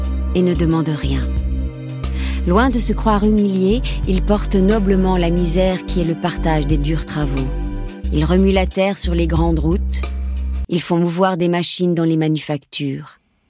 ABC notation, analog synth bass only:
X:1
M:4/4
L:1/16
Q:"Swing 16ths" 1/4=90
K:Cm
V:1 name="Analog synth bass" clef=bass
C,,2 z C,, z2 C,,4 z2 C,,4 | G,,,3 G,,, z2 G,,,4 G,,,6- | G,,,2 z G,,, z2 G,,,4 z G,,,3 D,,, z | C,,3 C,, z2 C,,4 C,,6 |]